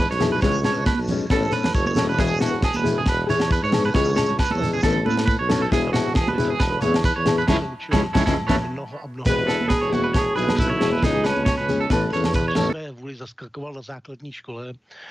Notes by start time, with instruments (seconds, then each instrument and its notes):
0.00 clean electric guitar B4
0.10 tuba B1, clean electric guitar C#5, snare
0.20 nylon-string guitar B3 E4 G#4, snare, low conga, low agogo, shekere
0.32 clean electric guitar B4
0.41 tuba C#2, nylon-string guitar E3 G#3 C#4 G#4, clean electric guitar C#5, kick, snare, shekere
0.64 nylon-string guitar G#3 C#4 G#4, clean electric guitar C#5, snare, low agogo, shekere
0.75 tuba C#2
0.86 clean electric guitar B4, kick, snare, high conga, low agogo, shekere
0.98 tuba B1
1.08 nylon-string guitar C#4, low conga, shekere
1.12 nylon-string guitar G#3
1.20 shekere
1.30 tuba A1, nylon-string guitar E3 B3 C#4 A4, clean electric guitar A4, kick, snare, low agogo, shekere
1.50 nylon-string guitar C#4 A4, clean electric guitar B4, shekere
1.54 nylon-string guitar B3
1.64 snare, low conga, low agogo, shekere
1.74 tuba F#1, clean electric guitar C#5, kick, shekere
1.86 clean electric guitar C#5, high conga
1.95 tuba E1, nylon-string guitar C#4 A4, muted nylon-string guitar stroke, snare, low conga, low agogo, shekere
2.09 clean electric guitar B4, shekere
2.17 tuba E1, nylon-string guitar E3 B3 E4 G#4, clean electric guitar G#4, kick, snare, shekere
2.39 nylon-string guitar E4 G#4, clean electric guitar F#4, snare, low agogo, shekere
2.44 nylon-string guitar B3
2.53 tuba E1, shekere
2.62 clean electric guitar G#4, kick, snare, low agogo, shekere
2.74 tuba E1, clean electric guitar B4, high conga
2.83 nylon-string guitar E4 G#4, low conga, shekere
2.98 clean electric guitar G#4
3.06 tuba E1, clean electric guitar B4, kick, snare, low agogo, shekere
3.26 tuba E2, nylon-string guitar B3 E4 G#4, clean electric guitar C#5, shekere
3.40 snare, low agogo, shekere
3.51 clean electric guitar B4, kick, shekere
3.63 tuba G#2, clean electric guitar C#5
3.72 nylon-string guitar G#4, muted nylon-string guitar stroke, snare, low conga, low agogo, shekere
3.76 nylon-string guitar B3
3.85 clean electric guitar B4
3.94 tuba C#2, nylon-string guitar E3 G#3 C#4 G#4, clean electric guitar C#5, kick, snare, shekere
4.16 nylon-string guitar G#3 C#4 G#4, clean electric guitar C#5, snare, low agogo, shekere
4.29 tuba C#2
4.39 clean electric guitar B4, kick, snare, low agogo, shekere
4.51 tuba E2, clean electric guitar A4, high conga
4.60 nylon-string guitar G#4, low conga, shekere
4.64 nylon-string guitar G#3
4.73 clean electric guitar G#4
4.83 tuba A1, nylon-string guitar E3 B3 A4, clean electric guitar A4, muted nylon-string guitar stroke, kick, snare, low agogo, shekere
5.05 tuba A2, nylon-string guitar B3 C#4 A4, clean electric guitar B4, high conga
5.17 snare, low agogo, shekere
5.26 clean electric guitar B4, kick
5.30 shekere
5.39 tuba B1, clean electric guitar C#5
5.49 nylon-string guitar B3 C#4 A4, snare, low conga, low agogo, shekere
5.62 clean electric guitar A4
5.71 tuba E1, nylon-string guitar E3 B3 E4 G#4, clean electric guitar G#4, kick, snare, shekere
5.92 nylon-string guitar B3 E4 G#4, clean electric guitar F#4, snare, low agogo, shekere
6.06 tuba E1, shekere
6.15 clean electric guitar G#4, kick, snare, low agogo, shekere
6.27 tuba E1, clean electric guitar B4, high conga
6.38 nylon-string guitar B3 E4 G#4, low conga, shekere
6.50 clean electric guitar G#4
6.60 tuba E1, clean electric guitar B4, kick, snare, low agogo, shekere
6.81 tuba E2, nylon-string guitar B3 E4 G#4, clean electric guitar C#5, high conga, shekere
6.94 snare, low agogo, shekere
7.04 clean electric guitar B4, kick, shekere
7.16 tuba E2, clean electric guitar C#5
7.26 nylon-string guitar B3 E4 G#4, snare, low conga, low agogo, shekere
7.38 clean electric guitar B4
7.47 tuba C#2, nylon-string guitar G#3 C#4 E4, clean electric guitar E4 G#4 C#5, kick, snare, low conga, low agogo, shekere
7.91 tuba C#2, nylon-string guitar G#3 C#4 E4, clean electric guitar E4 G#4 C#5, kick, snare, low conga, low agogo, shekere
8.13 tuba C#2, nylon-string guitar G#3 C#4 E4, clean electric guitar E4 G#4 C#5, kick, snare, low conga, low agogo, shekere
8.26 tuba C#2, nylon-string guitar G#3 C#4 E4, clean electric guitar E4 G#4 C#5, kick, snare, low conga, low agogo, shekere
8.47 tuba A1, nylon-string guitar B3 C#4 E4, clean electric guitar A4 B4 C#5, kick, snare, low conga, low agogo, shekere
9.25 tuba E1, nylon-string guitar E3 B3 G#4, clean electric guitar B4, alto saxophone B4, muted nylon-string guitar stroke, kick, snare, shekere
9.38 shekere
9.47 nylon-string guitar B3 E4 G#4, clean electric guitar A4, snare, low agogo, shekere
9.59 tuba E1, high conga, shekere
9.68 alto saxophone G#4, clean electric guitar B4, kick, snare, low agogo, shekere
9.81 tuba E1, clean electric guitar C#5, shekere
9.89 nylon-string guitar B3 E4 G#4, alto saxophone F#4, high conga, low conga
9.93 shekere
10.04 clean electric guitar B4
10.13 alto saxophone G#4, clean electric guitar C#5, kick, snare, low agogo, shekere
10.35 tuba B1, nylon-string guitar B3 E4 G#4, alto saxophone G#4, clean electric guitar B4, shekere
10.48 snare, high conga, low conga, low agogo, shekere
10.57 alto saxophone E4, clean electric guitar B4, kick, shekere
10.70 clean electric guitar C#5
10.80 tuba E1, nylon-string guitar G#4, snare, low conga, low agogo, shekere
10.84 nylon-string guitar B3
10.92 clean electric guitar B4, high conga
11.02 tuba C#2, nylon-string guitar E3 G#3 G#4, alto saxophone D#4, clean electric guitar G#4, muted nylon-string guitar stroke, kick, snare, shekere
11.15 shekere
11.23 nylon-string guitar G#3 C#4 G#4, alto saxophone C#4, clean electric guitar B4, snare, low agogo, shekere
11.36 tuba C#2, high conga, shekere
11.45 clean electric guitar C#5, kick, snare, low agogo, shekere
11.58 tuba C#2, clean electric guitar B4, shekere
11.69 nylon-string guitar G#3 C#4 G#4, high conga, low conga, shekere
11.80 clean electric guitar A4
11.90 tuba A1, nylon-string guitar E3 B3 C#4 A4, clean electric guitar B4, kick, snare, low agogo, shekere
12.13 tuba E2, nylon-string guitar B3 C#4 A4, clean electric guitar C#5, shekere
12.24 snare, low conga, low agogo
12.33 clean electric guitar B4, kick, shekere
12.48 clean electric guitar C#5
12.55 tuba A1, nylon-string guitar C#4 A4, snare, low conga, low agogo, shekere
12.60 nylon-string guitar B3
12.69 clean electric guitar A4, high conga